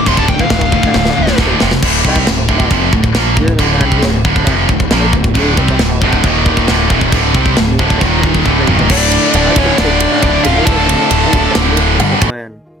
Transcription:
0.06 D1 D2 A2 D3 C6, kick, china
0.17 A5, kick
0.28 D2 A2 G5, kick
0.38 D2 A2 F5, kick
0.49 D1 D2 A2 F5, kick, snare, china
0.61 kick
0.72 D2 A2 D3, kick
0.76 D2
0.83 D2 A2, kick
0.94 D1 D2 A2, kick, snare
1.05 snare
1.17 D1 D2 A2
1.27 D2 A2, snare
1.38 D1 D2 A2 D3, kick, snare
1.60 F1 F2 C3 F3, snare
1.71 F2 C3, snare
1.83 D1 D2 A2 D3, kick, crash, china
2.04 C2 C3 G3 C4, kick
2.16 kick
2.27 D1 D2 A2, snare, china
2.48 D1 D2 A2 D3, kick
2.60 kick
2.70 F1 F2 C3 F3, kick, china
2.92 D1 D2 A2, kick
3.04 kick
3.15 A#1 A#2 F3 A#3, snare, china
3.36 D1 D2 A2, kick
3.48 kick
3.58 D1 D2 A2 D3, kick, china
3.81 C2 C3 G3 C4, kick
3.92 kick
4.03 D1 D2 A2, snare, china
4.24 D1 D2 A2 D3, kick
4.36 kick
4.46 F1 F2 C3 F3, kick, china
4.69 D1 D2 A2, kick
4.80 kick
4.91 A#1 A#2 F3 A#3, snare, china
5.13 D1 D2 A2, kick
5.24 kick
5.35 D1 D2 A2 D3, kick, china
5.57 C2 C3 G3 C4, kick
5.68 kick
5.79 D1 D2 A2, snare, china
6.01 D1 D2 A2 D3, kick
6.13 kick
6.23 D#1 D#2 A#2 D#3, kick, china
6.46 kick
6.57 kick
6.68 D1 D2 A2 D3, snare, china
6.90 D#1 D#2 A#2 D#3, kick
7.01 kick
7.12 D1 D2 A2 D3, kick, china
7.34 C2 C3 G3 C4, kick
7.46 kick
7.57 D1 D2 A2, snare, china
7.79 D1 D2 A2 D3, kick
7.90 kick
8.01 D#1 D#2 A#2 D#3, kick, china
8.23 kick
8.35 kick
8.46 D1 D2 A2 D3, kick
8.67 D#1 D#2 A#2 D#3, mid tom
8.79 floor tom
8.90 D1 D2 A2 D3 D4 A4 D5 E5 F5, kick, crash
9.12 ride
9.34 D1 D2 A2 D3 D4 D5, ride
9.56 D1 D2 A2 D3 C#4 C#5, kick, ride
9.78 D1 D2 A2 D3 D4 D5, snare, ride
10.00 ride
10.22 D1 D2 A2 D3 D4 D5, kick, ride
10.44 D1 D2 A2 D3 F4 F5, ride
10.65 D1 D2 A2 D3 A4 A5, kick, ride
10.89 ride
11.11 D1 D2 A2 D3, ride
11.33 D1 D2 A2 D3, kick, ride
11.55 D1 D2 A2 D3, snare, ride
11.77 ride
11.99 G1 G2 D3 G3 A4 G5, ride
12.21 A1 A2 E3 A3 E4 A5, kick, ride

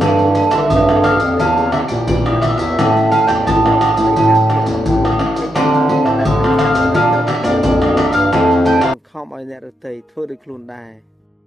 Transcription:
0.01 G2 G3 A#3 D4 A4 D5, pandeiro, tamborim, low agogo, maracas, surdo
0.19 pandeiro, maracas
0.35 A#3 D4 A4, pandeiro, low agogo, maracas
0.51 D3 E5, pandeiro, tamborim, maracas, surdo
0.70 G2 D3, pandeiro, high agogo, maracas, surdo
0.89 A#3 D4 A4, pandeiro, tamborim, maracas
1.04 F5, pandeiro, tamborim, high agogo, maracas
1.20 F2, pandeiro, maracas, surdo
1.39 E2 E3 A#3 G4 F5, pandeiro, low agogo, maracas, surdo
1.57 pandeiro, maracas
1.72 E5, pandeiro, tamborim
1.88 A#2 A#3 E4 G4 D5, pandeiro, maracas, surdo
2.08 A#2 E3 D5, pandeiro, maracas, surdo
2.26 A#3 E4 G4, pandeiro, tamborim, high agogo, maracas, surdo
2.42 E5, pandeiro, tamborim, maracas, surdo
2.57 E2 E5, pandeiro, maracas
2.79 A2 A3 C#4 E4, pandeiro, tamborim, low agogo, maracas, surdo
2.97 pandeiro, maracas
3.11 A3 C#4 E4 F5, pandeiro, low agogo, maracas
3.27 E2 G5, pandeiro, tamborim, maracas, surdo
3.47 A2 E3 A5, pandeiro, high agogo, maracas, surdo
3.65 A3 C#4 E4, pandeiro, tamborim, maracas
3.81 pandeiro, tamborim, high agogo, maracas
3.97 A2 A3 C#4 E4, pandeiro, maracas, surdo
4.16 A2 A3 C#4 E4, pandeiro, low agogo, maracas, surdo
4.35 pandeiro, maracas
4.50 pandeiro, tamborim, maracas
4.66 E2 A3 C#4 E4, pandeiro, maracas, surdo
4.86 A2 E3, pandeiro, maracas, surdo
5.05 pandeiro, tamborim, high agogo, maracas, surdo
5.19 A3 C#4 E4, pandeiro, tamborim
5.36 pandeiro, maracas
5.55 D3 A3 C4 D4 F4 A4 C5 D5 F5, pandeiro, tamborim, low agogo, maracas, surdo
5.74 A4 C5 F5, pandeiro, maracas
5.88 A3 C4 F4, muted cavaquinho stroke, pandeiro, low agogo
6.05 A2 A4 C5 E5, pandeiro, tamborim, maracas, surdo
6.25 A2 D3, pandeiro, high agogo, maracas, surdo
6.43 A3 C4 F4 A4 C5 F5, pandeiro, tamborim, maracas
6.58 D4 A4 C5 F5, pandeiro, tamborim, high agogo, maracas
6.74 F2 A4 C5 F5, pandeiro, maracas, surdo
6.93 A#2 A#3 D4 F4 A#4 D5 F5, pandeiro, low agogo, maracas, surdo
7.12 A#4 D5 F5, pandeiro, maracas
7.27 E5, muted cavaquinho stroke, pandeiro, tamborim, maracas
7.43 F2 A#3 D4 F4 A#4 D5 F5, pandeiro, maracas, surdo
7.63 F2 F3 D5, pandeiro, maracas, surdo
7.81 A#3 D4 F4 A#4 D5 F5, pandeiro, tamborim, high agogo, maracas, surdo
7.97 D4 A#4 D5 E5 F5, pandeiro, tamborim, maracas
8.12 G2 A#4 D5 F5, pandeiro, maracas
8.32 F2 F3 A3 C4 E4 A4 C5 F5, pandeiro, tamborim, low agogo, maracas, surdo
8.51 A4 C5 F5, pandeiro, maracas
8.65 A3 C4 E4 G5, muted cavaquinho stroke, pandeiro, low agogo, maracas
8.81 C3 A4 C5 F5, pandeiro, tamborim, maracas, surdo

